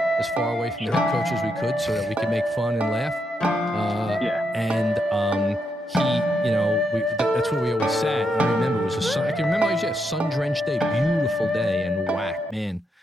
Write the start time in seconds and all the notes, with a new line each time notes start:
Already playing: E4 E5
0.36 D4 F5
0.92 E3 E5, taiko rim, taiko high
0.97 D4
1.55 D5
2.17 E4 D5
2.79 D4 E5
3.40 F3 F5, taiko rim, taiko high
3.45 D4
4.06 E5, taiko high
4.70 E4 D5
5.32 D4
5.95 D4 E5, taiko rim, taiko high
6.01 D5
7.19 E4 A4
7.80 A2 D4 A4
8.40 D4, taiko rim, taiko high
9.01 D5, taiko high
9.33 E5 F5
9.62 E4
10.20 D4 E5
10.26 D5
10.81 D4, taiko rim, taiko high
11.43 taiko high
12.07 E4, taiko rim